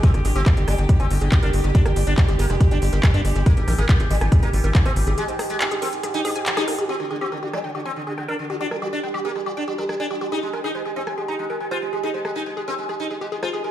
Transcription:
<<
  \new Staff \with { instrumentName = "Synth arpeggio sound" } { \time 4/4 \key g \phrygian \tempo 4 = 140 g'16 r16 aes'16 g'16 bes'16 g'16 d''16 g''16 g'16 aes''16 r16 aes'16 g''16 bes'16 r16 g'16 | g'16 bes'16 g'16 r16 g''16 g'16 aes'16 r16 g'16 g''16 g'16 bes'16 r16 aes''16 g'16 g'16 | aes'16 r16 bes'16 aes'16 c''16 aes'16 ees''16 aes''16 aes'16 bes''16 r16 bes'16 aes''16 c''16 r16 aes'16 | aes'16 c''16 aes'16 r16 aes''16 aes'16 bes'16 r16 aes'16 aes''16 aes'16 aes''16 r16 aes'16 bes'16 aes'16 |
g'16 r16 aes'16 g'16 bes'16 g'16 d''16 g''16 g'16 aes''16 r16 aes'16 g''16 bes'16 r16 g'16 | g'16 bes'16 g'16 r16 g''16 g'16 aes'16 r16 g'16 g''16 g'16 bes'16 r16 aes''16 g'16 g'16 | aes'16 r16 bes'16 aes'16 c''16 aes'16 ees''16 aes''16 aes'16 bes''16 r16 bes'16 aes''16 c''16 r16 aes'16 | aes'16 c''16 aes'16 r16 aes''16 aes'16 bes'16 r16 aes'16 aes''16 aes'16 g'16 aes'16 c''16 aes'16 bes'16 | }
  \new Staff \with { instrumentName = "Synth drone" } { \time 4/4 \key g \phrygian g'1~ | g'1~ | g'1~ | g'1 |
g'1~ | g'1~ | g'1~ | g'1 | }
  \new Staff \with { instrumentName = "Sitar" } { \clef bass \time 4/4 \key g \phrygian c'16 d16 d16 c'16 d16 d16 g16 d16 d16 c'16 d16 d16 d16 d'16 d16 d16 | d'16 g16 g16 d'16 g16 g16 bes16 g16 g16 d'16 g16 g16 g16 d'16 g16 g16 | bes16 ees16 ees16 bes16 ees16 ees16 g16 ees16 ees16 bes16 ees16 ees16 ees16 c'16 ees16 ees16 | aes16 aes,16 aes,16 aes16 aes,16 aes,16 c'16 aes,16 aes,16 ees'16 aes,16 aes,16 aes,16 ees'16 aes,16 aes,16 |
c'16 d16 d16 c'16 d16 d16 g16 d16 d16 c'16 d16 d16 d16 d'16 d16 d16 | d'16 g16 g16 d'16 g16 g16 bes16 g16 g16 d'16 g16 g16 g16 d'16 g16 g16 | ees'16 aes16 aes16 ees'16 aes16 aes16 c'16 aes16 aes16 ees'16 aes16 aes16 aes16 f'16 aes16 aes16 | ees'16 aes16 aes16 ees'16 aes16 aes16 c'16 aes16 aes16 ees'16 aes16 aes16 aes16 f'16 aes16 aes16 | }
  \new Staff \with { instrumentName = "Analog synth bass" } { \clef bass \time 4/4 \key g \phrygian r16 g,,16 aes,,16 g,,16 r16 g,,16 g,,16 g,,16 r16 g,,16 g,,16 g,,16 r16 g,,16 g,,16 g,,16 | r16 g,,16 g,,16 g,,16 r16 g,,16 g,,16 f,,16 r16 g,,16 g,,16 g,,16 r16 g,16 g,,16 g,,16 | r16 aes,,16 bes,,16 aes,,16 r16 aes,,16 aes,,16 aes,,16 r16 aes,,16 aes,,16 aes,,16 r16 aes,,16 aes,,16 aes,,16 | r1 |
r1 | r1 | r1 | r1 | }
  \new DrumStaff \with { instrumentName = "Drums" } \drummode { \time 4/4 <hh bd>16 <hh ss>16 hho16 hh16 <hc hh bd>16 hh16 <hho ss>16 hh16 <hh bd>16 hh16 hho16 hh16 <hc hh bd ss>16 hh16 hho16 hh16 | <hh bd>16 <hh ss>16 hho16 hh16 <hc hh bd>16 hh16 hho16 <hh ss>16 <hh bd>16 hh16 hho16 hh16 <hc hh bd ss>16 hh16 hho16 hh16 | <hh bd>16 hh16 <hho ss>16 hh16 <hc hh bd>16 hh16 hho16 <hh ss>16 <hh bd>16 hh16 hho16 hh16 <hc hh bd>16 <hh ss>16 hho16 hh16 | hh16 hh16 <hho ss>16 hh16 <hc hh>16 hh16 hho16 hh16 <hh ss>16 hh16 hho16 hh16 <hc hh>16 <hh ss>16 hho16 hh16 |
cymc16 ss8. r8 ss8 r4 ss4 | r16 ss8. r8. ss16 r4 ss4 | r8 ss8 r8. ss16 r4 r16 ss8. | r8 ss8 r4 ss4 r16 ss8. | }
>>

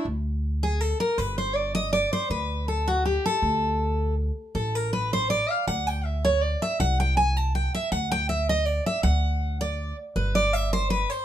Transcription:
<<
  \new Staff \with { instrumentName = "Steel-string acoustic guitar" } { \time 3/4 \key d \mixolydian \tempo 4 = 160 r4. gis'8 a'8 bes'8 | b'8 c''8 d''8 ees''8 d''8 c''8 | b'4 a'8 fis'8 g'8 a'8~ | a'2 r4 |
a'8 bes'8 b'8 c''8 d''8 f''8 | fis''8 g''8 e''8 cis''8 d''8 e''8 | fis''8 g''8 gis''8 a''8 g''8 e''8 | fis''8 g''8 e''8 ees''8 d''8 e''8 |
fis''4. d''4 r8 | b'8 d''8 e''8 c''8 b'8 c''8 | }
  \new Staff \with { instrumentName = "Upright bass" } { \clef bass \time 3/4 \key d \mixolydian d,2. | g,,2. | d,2. | d,2. |
a,,2. | d,2. | c,2. | d,2. |
d,2. | g,,2. | }
>>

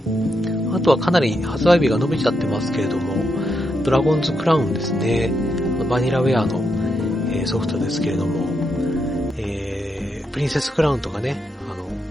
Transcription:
<<
  \new Staff \with { instrumentName = "Clean electric guitar" } { \time 4/4 \key a \minor \tempo 4 = 155 a8 e'8 e''8 e''4 e'8 a'8 e'8 | d8 d'8 c'''8 c'''4 d'8 f'8 d'8 | e8 e'8 d'''8 d'''4 e'8 g'8 e'8 | f8 f'8 a''8 a''4 f'8 g'8 f'8 |
a8 e'8 e''8 e''4 e'8 a'8 e'8 | d8 d'8 c'''8 c'''4 d'8 f'8 d'8 | }
  \new Staff \with { instrumentName = "Ambient pad" } { \time 4/4 \key a \minor << { e'1 | f'1 | g'1~ | g'1 |
a'1 | f'1 | } \\ { <b, a>1 | <d c'>1 | <e d'>1 | <f a>1 |
<e b>1 | <d c'>1 | } >> }
  \new Staff \with { instrumentName = "Grand piano" } { \time 4/4 \key a \minor a,8 e4 b8 e'8 b4. | d8 f4 c'8 d'8 c'4. | e8 g4 d'8 e'8 d'4. | f8 g4 c'8 f'8 c'4. |
a,8 e4 b8 e'8 b4. | d8 f4 c'8 d'8 c'4. | }
>>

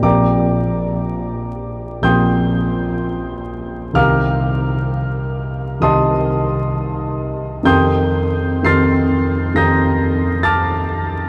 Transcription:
\new Staff \with { instrumentName = "Grand piano" } { \time 4/4 \key bes \major \tempo 4 = 64 << { <d'' g'' bes'' d'''>2 <g'' c''' ees''' g'''>2 | <f'' bes'' d''' f'''>2 <ees'' a'' c''' ees'''>2 | <g'' c''' ees''' g'''>4 <c''' f''' a''' c''''>4 <bes'' ees''' g''' bes'''>4 <a'' d''' f''' a'''>4 | } \\ { <bes,, f c' g' bes'>2 <bes,, f c' g' bes'>2 | <c, ees c' g' bes'>2 <c, ees c' g' bes'>2 | <f, ees c' g' bes'>4 <f, ees c' g' bes'>4 <f, ees c' g' bes'>2 | } >> }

